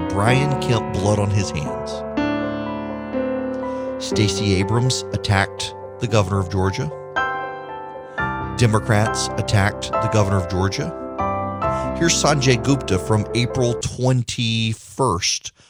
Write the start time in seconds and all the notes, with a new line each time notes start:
Already playing: F#2 C#4 D#4 A#4 B4 A#5
0.06 B4
0.27 D2 F#3
0.52 C5
0.73 B5
0.95 C5
1.19 B4
1.42 C5
1.66 A3 B5
1.92 C5
2.17 A2 D4
2.43 C5
2.66 B5
2.90 C5
3.13 C4 B4
3.38 C5
3.63 B5
3.87 C5
4.12 G2 G3
4.38 C5
4.61 A5
4.85 C5
5.10 B4
5.34 C5
5.59 A5
5.83 C5
6.08 D3
6.35 C5
6.64 A5
6.91 C5
7.16 B4 G5 C6 E6 G6
7.43 C5
7.69 A5
7.94 C5
8.18 C2 A5 D6 F6 A6
8.40 G2
8.64 C4
8.86 E4
9.05 G4 G5 C6 E6 G6
9.29 D5
9.52 C5
9.73 D5
9.93 C5 E5 A5 C6 E6
10.15 D5
10.37 C5
10.58 G4
10.79 E4
11.00 C4
11.19 G2 D5 G5 B5 D6
11.42 C4
11.62 C2 E5 A5 C6 E6
11.84 C3
12.07 A3
12.26 F4
12.48 G4
12.69 C5
12.89 A4
13.10 C5
13.30 A4
13.50 C5
13.69 A4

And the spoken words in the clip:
Brian Kemp, blood on his hands. Stacey Abrams attacked the governor of Georgia. Democrats attacked the governor of Georgia. Here's Sanjay Gupta from April 21st